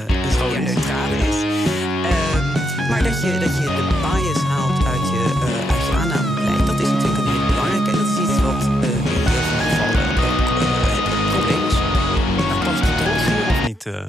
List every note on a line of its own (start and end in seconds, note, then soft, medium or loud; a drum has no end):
0.09 0.30 F#2 medium
0.09 0.32 F#3 medium
0.09 0.32 C#4 medium
0.09 0.32 F#4 medium
0.09 kick loud
0.32 0.53 B1 medium
0.32 0.54 B2 medium
0.32 0.54 F#3 loud
0.32 0.55 B3 medium
0.32 kick medium
0.32 open hi-hat soft
0.55 0.76 B1 medium
0.55 0.73 B2 medium
0.55 0.73 F#3 medium
0.77 1.19 C#2 medium
0.77 1.21 C#3 medium
0.77 1.21 G#3 loud
0.77 1.22 C#4 medium
0.77 snare loud
0.77 open hi-hat medium
1.21 1.63 G#2 medium
1.21 1.66 G#3 medium
1.21 1.67 D#4 medium
1.21 1.67 G#4 medium
1.21 kick medium
1.21 open hi-hat soft
1.66 2.08 F#2 medium
1.66 2.11 F#3 medium
1.66 2.11 C#4 medium
1.66 2.11 F#4 medium
1.66 snare loud
1.66 open hi-hat soft
2.11 2.32 F#2 medium
2.11 2.33 F#2 medium
2.11 2.33 C#3 medium
2.11 2.33 F#3 medium
2.11 2.35 C#5 medium
2.11 kick loud
2.11 crash loud
2.33 2.54 F#2 medium
2.33 2.54 C#3 medium
2.33 2.55 F5 medium
2.33 kick medium
2.56 2.77 F#2 medium
2.56 2.77 C#3 medium
2.56 2.79 F#5 medium
2.56 snare loud
2.56 open hi-hat medium
2.79 3.00 F#2 medium
2.79 3.00 C#3 medium
2.79 3.02 G#5 medium
2.90 3.00 A#2 medium
3.00 3.22 F#2 medium
3.00 3.11 A#2 medium
3.00 3.22 C#3 medium
3.00 3.70 F#5 medium
3.00 kick loud
3.00 open hi-hat soft
3.23 3.45 F#2 medium
3.23 3.45 C#3 medium
3.23 3.44 F#3 medium
3.45 3.56 D#2 medium
3.45 3.67 F#2 medium
3.45 3.67 C#3 medium
3.45 snare loud
3.45 open hi-hat medium
3.67 3.89 F#2 medium
3.67 3.90 F#2 medium
3.67 3.90 C#3 medium
3.67 3.90 F#3 medium
3.67 3.90 D#5 medium
3.90 4.12 D#2 loud
3.90 4.13 F#2 loud
3.90 4.13 C#3 medium
3.90 4.13 F#3 medium
3.90 5.43 C#5 medium
3.90 kick loud
3.90 open hi-hat medium
4.13 4.34 F#2 medium
4.13 4.34 C#3 medium
4.13 kick medium
4.36 4.57 F#2 medium
4.36 4.57 C#3 medium
4.36 snare loud
4.36 open hi-hat medium
4.59 4.79 F#2 medium
4.59 4.79 C#3 medium
4.59 snare soft
4.69 4.80 F#3 medium
4.81 5.01 F#2 medium
4.81 5.02 C#3 medium
4.81 kick loud
4.81 open hi-hat medium
5.03 5.24 F#2 medium
5.03 5.24 C#3 medium
5.26 5.46 F#2 medium
5.26 5.46 C#3 medium
5.26 snare loud
5.26 open hi-hat soft
5.36 5.47 D#2 medium
5.48 5.69 F#2 medium
5.48 5.59 A#2 loud
5.48 5.70 C#3 medium
5.48 5.70 F#3 medium
5.69 5.91 C#2 medium
5.69 5.92 C#3 medium
5.69 5.92 G#3 medium
5.69 5.93 C#4 loud
5.69 9.24 F4 medium
5.69 9.24 G#4 medium
5.69 9.24 C#5 medium
5.69 5.93 C#5 medium
5.69 9.24 D#5 medium
5.69 kick loud
5.69 open hi-hat medium
5.92 6.14 C#3 medium
5.92 6.14 G#3 medium
5.92 6.38 F5 loud
5.92 kick medium
6.15 6.36 C#3 medium
6.15 6.36 G#3 medium
6.15 snare loud
6.15 open hi-hat medium
6.37 6.58 C#3 medium
6.37 6.58 G#3 medium
6.37 8.79 D#5 medium
6.48 6.59 F2 medium
6.59 6.70 F2 medium
6.59 6.80 C#3 medium
6.59 6.80 G#3 medium
6.59 kick loud
6.59 open hi-hat medium
6.83 7.03 C#3 medium
6.83 7.03 G#3 medium
7.05 7.15 A#1 medium
7.05 7.25 C#3 medium
7.05 7.25 G#3 medium
7.05 snare loud
7.05 open hi-hat medium
7.27 7.48 C#2 medium
7.27 7.48 C#3 medium
7.27 7.48 G#3 medium
7.27 7.48 C#4 medium
7.49 7.70 A#1 loud
7.49 7.70 C#3 medium
7.49 7.70 G#3 loud
7.49 7.71 C#4 loud
7.49 kick loud
7.49 open hi-hat medium
7.72 7.92 C#3 medium
7.72 7.92 G#3 medium
7.94 8.14 C#3 medium
7.94 8.15 G#3 medium
7.94 snare loud
7.94 open hi-hat medium
8.16 8.37 C#3 medium
8.16 8.37 G#3 medium
8.29 8.38 C#3 medium
8.39 8.59 C#2 medium
8.39 8.59 C#3 medium
8.39 8.60 G#3 medium
8.39 kick loud
8.39 open hi-hat medium
8.61 8.82 C#2 medium
8.61 8.82 C#3 medium
8.61 8.82 G#3 medium
8.83 9.04 C#3 medium
8.83 9.04 G#3 medium
8.83 snare loud
8.83 open hi-hat medium
8.95 9.05 A#1 loud
9.06 9.16 F2 medium
9.06 9.27 C#3 medium
9.06 9.27 G#3 medium
9.06 9.28 C#4 loud
9.06 snare medium
9.16 floor tom medium
9.27 9.59 D#2 loud
9.27 9.73 D#2 loud
9.27 9.73 A#2 loud
9.27 9.51 D#3 loud
9.27 9.50 F#3 loud
9.27 9.50 A#3 loud
9.27 10.16 D#4 medium
9.27 9.49 D#4 loud
9.27 10.16 F#4 medium
9.27 10.17 A#4 medium
9.27 10.16 D#5 medium
9.27 9.60 F#5 loud
9.27 kick loud
9.27 crash loud
9.27 crash medium
9.50 9.71 D#3 medium
9.50 9.72 F#3 medium
9.50 9.73 A#3 medium
9.50 9.73 D#4 medium
9.50 crash medium
9.61 9.82 A#1 medium
9.61 9.95 G#5 loud
9.72 9.95 D#3 medium
9.72 9.95 F#3 medium
9.72 9.94 A#3 medium
9.72 9.93 D#4 medium
9.72 snare loud
9.72 crash medium
9.94 10.15 C#2 medium
9.94 10.17 D#3 medium
9.94 10.16 F#3 medium
9.94 10.16 A#3 medium
9.94 10.16 D#4 medium
9.94 10.18 F#5 loud
9.94 kick medium
9.94 crash medium
10.16 10.37 B1 medium
10.16 10.82 B2 medium
10.16 10.60 F#3 medium
10.16 10.60 B3 loud
10.16 10.82 D#4 medium
10.16 10.61 D#4 loud
10.16 10.83 F#4 medium
10.16 10.61 F#4 loud
10.16 10.82 B4 medium
10.16 10.82 D#5 medium
10.16 10.84 D#5 medium
10.16 kick medium
10.16 crash medium
10.38 10.61 B3 medium
10.38 10.63 D#4 medium
10.38 10.64 F#4 medium
10.38 kick medium
10.38 crash medium
10.51 10.82 B1 loud
10.61 10.82 F#3 medium
10.61 10.82 B3 medium
10.61 10.82 D#4 medium
10.61 10.82 F#4 medium
10.61 snare loud
10.61 crash medium
10.83 10.94 G#1 loud
10.83 11.04 G#2 medium
10.83 11.04 D#3 medium
10.83 11.05 G#3 medium
10.83 11.06 B3 loud
10.83 11.06 D#4 medium
10.83 11.94 D#4 medium
10.83 11.94 G#4 medium
10.83 11.93 B4 medium
10.83 11.94 D#5 medium
10.83 12.14 D#5 medium
10.83 kick loud
10.83 crash medium
11.05 11.37 G#1 loud
11.05 11.50 G#2 loud
11.05 11.49 D#3 loud
11.05 11.29 G#3 loud
11.05 11.28 B3 loud
11.05 11.27 D#4 loud
11.05 crash medium
11.28 11.50 G#3 medium
11.28 11.50 B3 medium
11.28 11.51 D#4 medium
11.28 crash medium
11.39 11.60 D#2 medium
11.50 11.94 D#3 medium
11.50 11.73 G#3 medium
11.50 11.73 B3 loud
11.50 11.71 D#4 medium
11.50 snare loud
11.50 crash medium
11.72 11.93 F1 medium
11.72 11.95 G#3 medium
11.72 11.94 B3 medium
11.72 11.94 D#4 medium
11.72 kick medium
11.72 crash medium
11.94 12.15 F#1 loud
11.94 12.61 F#2 loud
11.94 12.62 C#3 loud
11.94 12.38 F#3 loud
11.94 12.39 A#3 loud
11.94 12.82 C#4 medium
11.94 12.40 C#4 loud
11.94 12.83 F#4 medium
11.94 12.40 F#4 loud
11.94 12.83 A#4 medium
11.94 12.82 C#5 medium
11.94 kick medium
11.94 crash medium
12.15 12.37 F#3 medium
12.15 12.38 A#3 medium
12.15 12.39 C#4 medium
12.15 12.40 F#4 medium
12.15 kick medium
12.15 crash medium
12.28 12.59 F#1 loud
12.38 12.62 F#3 medium
12.38 12.61 A#3 medium
12.38 12.61 C#4 medium
12.38 12.60 F#4 medium
12.38 12.62 C#5 medium
12.38 snare loud
12.38 crash medium
12.61 12.72 D#2 medium
12.61 12.83 F#3 medium
12.61 12.83 A#3 medium
12.61 12.83 C#4 medium
12.61 12.82 F#4 medium
12.61 12.82 F5 medium
12.61 crash medium
12.83 13.15 D#1 loud
12.83 13.28 D#2 loud
12.83 13.28 A#2 loud
12.83 13.06 D#3 loud
12.83 13.06 F#3 loud
12.83 13.05 A#3 loud
12.83 13.67 D#4 medium
12.83 13.04 D#4 loud
12.83 13.67 F#4 medium
12.83 13.67 A#4 medium
12.83 13.67 D#5 medium
12.83 13.06 F#5 loud
12.83 kick loud
12.83 crash medium
13.05 13.26 D#3 medium
13.05 13.27 F#3 medium
13.05 13.27 A#3 medium
13.05 13.28 D#4 medium
13.05 13.27 G#5 loud
13.05 crash medium
13.17 13.38 A#1 medium
13.27 13.50 D#3 medium
13.27 13.50 F#3 medium
13.27 13.49 A#3 medium
13.27 13.49 D#4 medium
13.27 13.51 G#5 medium
13.27 snare loud
13.27 crash medium
13.50 13.67 C#2 loud
13.50 13.67 D#3 medium
13.50 13.67 F#3 medium
13.50 13.67 A#3 medium
13.50 13.67 D#4 medium
13.50 13.67 A#5 loud
13.50 kick medium
13.50 crash medium